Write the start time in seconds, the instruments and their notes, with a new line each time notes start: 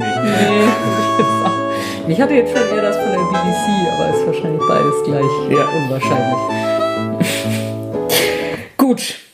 Already playing: steel-string acoustic guitar C3 C4 F#4 A4
0.03 harmonica F#5
0.15 steel-string acoustic guitar B2, harmonica E5
0.32 steel-string acoustic guitar A2 C#4 E4 G4, harmonica F#5
0.51 harmonica C#5
0.63 harmonica F#4 A4 C#5, steel-string acoustic guitar G4
0.81 steel-string acoustic guitar A2 E4
1.09 steel-string acoustic guitar G4
1.28 steel-string acoustic guitar A2
1.56 steel-string acoustic guitar C#4
1.75 steel-string acoustic guitar G2
2.03 steel-string acoustic guitar F#2
2.21 steel-string acoustic guitar E2 B3 D4 G#4
2.53 harmonica G4 B4 D5, steel-string acoustic guitar G#4
2.70 steel-string acoustic guitar E2 D4, harmonica E5
3.00 steel-string acoustic guitar G#4, harmonica G5
3.17 steel-string acoustic guitar E2, harmonica C6
3.34 harmonica C5 E5 G#5
3.45 steel-string acoustic guitar A3
3.54 steel-string acoustic guitar B3
3.63 steel-string acoustic guitar E2
4.10 steel-string acoustic guitar D3 C4 F#4 A4
4.41 steel-string acoustic guitar A4
4.60 steel-string acoustic guitar D3 F#4, harmonica D6
4.90 steel-string acoustic guitar A4
5.10 steel-string acoustic guitar D3
5.22 harmonica C6
5.38 steel-string acoustic guitar C4
5.54 steel-string acoustic guitar D3, harmonica D6
5.69 harmonica A5
6.03 steel-string acoustic guitar A2 C#4 E4 G4, harmonica C6
6.16 harmonica G5
6.31 steel-string acoustic guitar G4, harmonica C6
6.48 steel-string acoustic guitar A2 E4, harmonica A5
6.65 harmonica E5
6.78 steel-string acoustic guitar G4, harmonica E5
6.97 steel-string acoustic guitar A2
7.27 steel-string acoustic guitar C#4
7.44 steel-string acoustic guitar A2
7.92 steel-string acoustic guitar E2 B3 D4 G#4
8.22 steel-string acoustic guitar G#4
8.40 steel-string acoustic guitar E2 D4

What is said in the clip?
nicht. Nee, würde ich jetzt auch. Ich hatte jetzt schon eher das von der BBC, aber ist wahrscheinlich beides gleich ja. unwahrscheinlich. Gut,